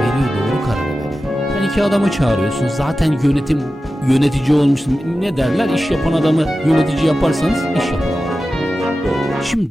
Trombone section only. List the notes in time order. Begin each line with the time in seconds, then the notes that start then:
Already playing: F#3 C4
1.23 F3 C#4
3.32 F#3 C#4
4.37 F3
5.66 C#3 A#3
6.19 C#3 A#3
6.70 C#3 A#3
7.23 C#3 A#3
7.75 C#3 B3
8.26 C#3 B3
8.79 C#3 A#3
9.31 C#3 A#3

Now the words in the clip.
veriyor, doğru kararı veriyor. Sen iki adamı çağırıyorsun. Zaten yönetim yönetici olmuş. Ne derler? İş yapan adamı yönetici yaparsanız iş yapılamaz duruma gelir. Doğru. Şimdi